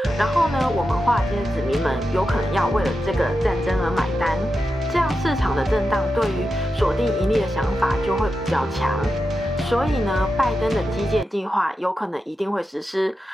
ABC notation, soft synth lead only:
X:1
M:4/4
L:1/16
Q:1/4=107
K:Gdor
V:1 name="Soft synth lead"
d4 f4 d2 d2 e3- e/2 e/2 | d4 c2 B6 c2 d2 | e4 g4 d4 e4 | d2 d2 c2 B8 c2 |
d4 f2 d6 e4 |]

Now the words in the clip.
然后呢，我们华尔街的子民们有可能要为了这个战争而买单，这样市场的震荡对于锁定盈利的想法就会比较强。所以呢，拜登的基建计划有可能一定会实施，